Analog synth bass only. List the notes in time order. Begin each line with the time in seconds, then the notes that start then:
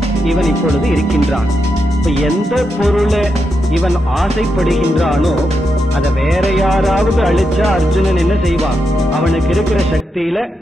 Already playing: G1
0.82 C2
1.09 C2
1.36 C2
1.76 C2
2.03 G1
2.16 G1
2.83 C2
3.23 C2
3.50 C2
4.17 G1
5.11 C2
5.37 C2
5.64 C2
6.04 C2
6.44 G1
6.97 A#1
7.11 C2
7.51 C2
7.77 C2
8.45 G1
9.39 C2
9.66 C2
9.92 C2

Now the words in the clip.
இவன் இப்பொழுது இருக்கின்றான். இப்ப எந்த பொருளை இவன் ஆசைப்படுகின்றானோ அதை வேற யாராவது அழிச்சா அர்ஜுனன் என்ன செய்வான்? அவனுக்கு இருக்கிற சக்தியில